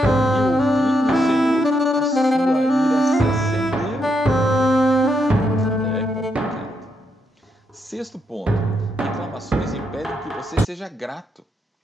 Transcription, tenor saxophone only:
0.06 0.50 C4 medium
0.50 0.61 C4 medium
0.59 1.03 D4 medium
1.03 1.14 D4 medium
1.12 1.63 E4 medium
1.65 1.70 D4 medium
1.71 1.77 D4 medium
1.79 1.84 D4 medium
1.85 1.92 D4 medium
1.93 1.99 D4 medium
2.01 2.07 D4 medium
2.16 2.22 C4 medium
2.23 2.30 C4 medium
2.31 2.37 C4 medium
2.38 2.45 C4 medium
2.46 2.52 C4 medium
2.54 2.71 C4 medium
2.70 3.15 D4 medium
3.13 3.24 F4 medium
3.23 3.73 E4 medium
4.02 4.29 D4 medium
4.28 5.09 C4 medium
5.07 5.32 D4 medium
5.34 5.39 A3 medium
5.41 5.47 A3 soft
5.49 5.55 A3 soft
5.56 5.62 A3 soft
5.64 5.69 A3 soft
5.70 5.76 A3 soft
5.78 5.84 A3 soft
5.85 5.91 A3 soft
5.92 5.98 A3 soft
5.99 6.06 A3 soft
6.07 6.13 A3 soft
6.14 6.21 A3 soft
6.22 6.29 A3 medium

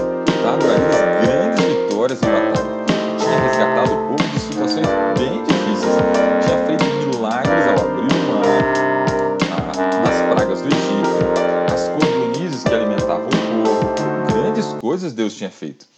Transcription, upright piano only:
0.00 0.56 C5 medium
0.60 0.89 A#4 medium
0.93 1.22 D5 medium
1.25 1.54 C5 medium
1.58 1.87 A#4 medium
2.23 2.52 D5 loud
2.56 3.17 C5 medium
3.20 3.82 A4 medium
3.86 4.15 A4 medium
4.84 5.13 D5 loud
5.16 5.77 C5 medium
5.82 6.11 A#4 medium
6.15 6.44 D5 medium
6.47 6.76 C5 medium
6.80 7.09 A#4 medium
7.45 7.74 D5 loud
7.77 8.38 C5 medium
8.42 9.03 A#4 medium
9.07 9.37 A#4 medium
10.06 10.35 D5 loud
10.38 10.99 C5 medium
11.03 11.32 A#4 medium
11.36 11.66 D5 loud
11.69 11.98 C5 medium
12.01 12.30 A#4 medium
12.66 12.95 D5 loud
12.99 13.60 C5 medium
13.65 14.26 A4 medium
14.30 14.59 A4 medium

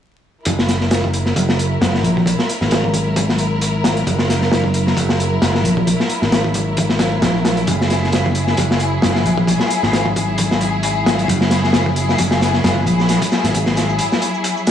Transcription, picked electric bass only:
0.46 1.32 F#1 medium
1.36 1.77 F#1 medium
1.81 2.04 F#1 medium
2.04 2.33 A#1 medium
2.61 4.02 G#1 medium
4.07 4.93 F#1 medium
4.97 5.38 F#1 medium
5.42 5.64 F#1 medium
5.64 5.94 A#1 medium
6.22 7.22 G#1 medium
7.22 7.63 A#1 loud
7.68 8.54 F#1 medium
8.58 8.99 F#1 medium
9.03 9.25 F#1 medium
9.25 9.55 A#1 medium
9.83 11.24 G#1 medium
11.28 12.14 F#1 medium
12.19 12.60 F#1 medium
12.64 12.87 F#1 medium
12.87 13.16 A#1 medium
13.44 13.99 G#1 medium

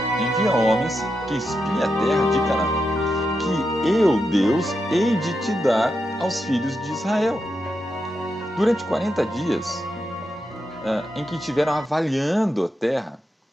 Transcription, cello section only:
0.00 0.98 B3 medium
0.98 1.46 F#3 medium
1.47 3.40 G3 medium
3.44 4.43 A#3 medium
4.43 4.67 C4 medium
4.68 4.92 D4 medium
4.93 5.17 A#3 medium
5.17 5.42 C4 medium
5.43 6.91 A#3 medium
7.40 8.88 F#3 medium
8.92 10.49 F3 medium
10.51 11.57 F3 soft
11.59 11.86 D#3 soft

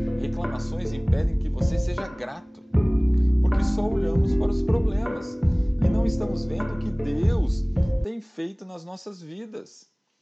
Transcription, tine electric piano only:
0.00 2.69 A3 medium
0.00 2.70 C4 medium
0.00 2.71 E4 medium
0.00 2.72 F4 medium
2.73 3.51 A3 medium
2.73 3.51 C#4 medium
2.73 3.51 D#4 medium
2.73 3.52 F#4 medium
3.50 3.59 G3 soft
3.50 4.28 C4 medium
3.50 4.29 D#4 medium
3.50 4.29 G5 medium
3.57 4.31 G#3 medium
4.25 5.77 B3 medium
4.25 5.79 D4 medium
4.29 5.79 E4 medium
4.29 5.81 G4 medium
5.79 8.05 A3 medium
5.79 8.05 C4 medium
5.83 8.05 E4 medium
5.83 8.05 F4 medium

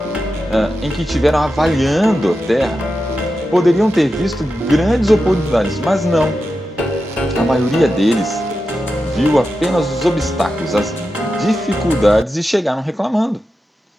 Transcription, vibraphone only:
0.00 0.13 D5 loud
0.16 0.35 D#5 medium
0.36 0.70 C#5 medium
2.04 2.63 B4 medium
2.61 2.79 E5 medium
2.81 3.20 D5 loud
3.19 3.38 C5 medium
3.40 3.74 A#4 medium
5.09 5.61 A#4 medium
5.64 5.84 D#5 medium
5.83 6.19 D5 loud
6.22 6.30 C5 medium
6.40 6.58 A#4 medium
6.79 6.91 G4 medium
6.79 6.91 A#4 medium
6.79 6.91 C#5 medium
7.17 7.29 G4 medium
7.17 7.29 A#4 medium
7.17 7.29 C#5 medium
7.37 7.49 A#4 loud
7.37 7.49 C5 medium
7.37 7.49 E5 medium
7.75 7.87 A#4 medium
7.75 7.87 C5 medium
7.75 7.87 E5 medium
8.14 8.48 F5 loud
8.53 8.69 D#5 medium
8.71 8.90 C#5 medium
8.90 9.24 C5 medium
9.28 9.62 D#5 medium
9.66 9.94 C5 medium
9.95 10.02 C5 medium
10.03 10.41 C#5 medium
10.41 10.93 D#5 loud
11.17 11.52 F5 medium
11.54 11.71 D#5 medium
11.73 11.90 C#5 medium
11.92 12.22 C5 medium

